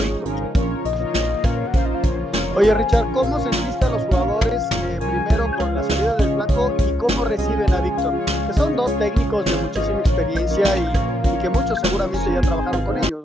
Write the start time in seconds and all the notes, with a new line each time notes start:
Already playing: G#1 C#3 F3 G#3 C#4 D#4 F4 G#4 C#5
0.25 G#1 C#4 F4 G#4 A#4, closed hi-hat
0.55 A#1 C#3 A#3 C#4 F4 A#4 C#5, kick, closed hi-hat
0.85 A#1 D#5, closed hi-hat
0.99 C#4 F4 A#4 C#5 D#5
1.14 A#1, snare, closed hi-hat
1.44 A#2 C#4 F4 A#4 C#5 F5, kick, closed hi-hat, cowbell
1.67 F#5
1.74 A#1 C#4 F4 A#4 C5 F5, kick, closed hi-hat
1.85 D#5
1.94 F5
2.03 A#1 C#5, kick, closed hi-hat
2.33 F1 C#4 F4 A#4 C#5, snare, closed hi-hat
2.63 G#1 C#4 F4 A#4 C5 G#5, closed hi-hat
2.93 A#1 C#4 F4 A#4 C#5, kick, closed hi-hat
3.22 A#1 F5, closed hi-hat
3.37 C#4 F4 A#4 C#5
3.52 A#1, snare, closed hi-hat
3.81 A#2 C#4 F4 A#4 C#5 D#5, kick, closed hi-hat
4.11 A#1 C#4 F4 A#4 C#5 F5, kick, closed hi-hat
4.41 A#1 F5, kick, closed hi-hat, mid tom, cowbell
4.71 F1 C#4 F4 A#4 C#5, snare, closed hi-hat, mid tom
5.01 C2 C#4 F4 A#4 C#5 G#5, closed hi-hat
5.30 C#2 G#3 C#4 F4 G#4 C#5, kick, closed hi-hat
5.60 C#2 F5, closed hi-hat, cowbell
5.75 C#4 F4 G#4 C#5
5.89 C#2, snare, closed hi-hat
6.19 C#3 C#4 F4 G#4 C#5 D#5, kick, closed hi-hat
6.49 C#2 C#4 F4 G#4 C#5, kick, closed hi-hat
6.78 C#2 C#5, kick, closed hi-hat
7.08 G#1 C#4 F4 G#4 C#5, snare, closed hi-hat
7.38 C2 C#4 F4 G#4 D#5 G#5, closed hi-hat
7.68 C#2 C#4 F4 G#4 C#5, kick, closed hi-hat
7.97 C#2 F5, closed hi-hat
8.12 C#4 F4 G#4 C#5
8.27 C#2, snare, closed hi-hat
8.57 C#3 C#4 F4 G#4 C#5 D#5, kick, closed hi-hat
8.86 C#2 C#4 F4 G#4 C#5, closed hi-hat
9.16 C#2 C#5, kick, closed hi-hat
9.46 G#1 C#4 F4 G#4 C5, snare, closed hi-hat
9.76 G#1 C#4 F4 G#4 C#5 D#5, closed hi-hat, cowbell
10.05 A#1 F3 A#3 C#4 F4 A#4 C#5, kick, closed hi-hat
10.35 A#1 D#5, closed hi-hat
10.50 C#4 F4 A#4 C#5
10.65 A#1 F5, snare, closed hi-hat
10.94 A#2 C#4 F4 A#4 C#5, kick, closed hi-hat, cowbell
11.24 A#1 C#4 F4 A#4 C#5 F5, kick, closed hi-hat
11.54 A#1, kick, closed hi-hat
11.84 F1 C#4 F4 A#4 C#5, snare, closed hi-hat
12.13 F#1 C#4 F4 A#4 C#5 G#5, closed hi-hat
12.43 G#1 C3 D#3 G#3 C4 D#4 G#4 C5, kick, closed hi-hat
12.73 G#1 F5, closed hi-hat, cowbell
12.88 C4 D#4 G#4 C5
13.02 G#1 D#5, snare, closed hi-hat